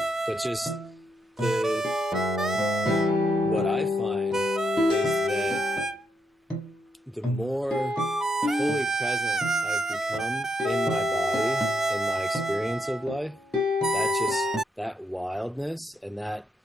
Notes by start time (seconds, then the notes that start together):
Already playing: E2 E5
0.66 E3
1.39 B2 B4
1.64 D5
1.85 G#4
2.12 F#2 E5
2.38 E5
2.58 G#2
2.86 A2 E3 G3 C#4 G4
3.58 E3
4.31 E2 B4
4.57 E5
4.77 E4
4.90 G4
5.04 E3 E5
5.28 G5
5.51 C#4
5.77 E2
6.50 E3
7.24 B2
7.71 G#4
7.97 E3 D6
8.23 B5
8.42 D4
8.48 G5
8.69 A2
9.41 E3 F5
9.94 E5
10.14 E2
10.19 G5
10.44 G5
10.60 G4
10.66 E5
10.87 E3 E5
11.34 C#4
11.61 A2
12.35 E3
13.07 E2
13.54 G4
13.81 E3 B5
14.27 C#4
14.32 A#5
14.54 A2 A5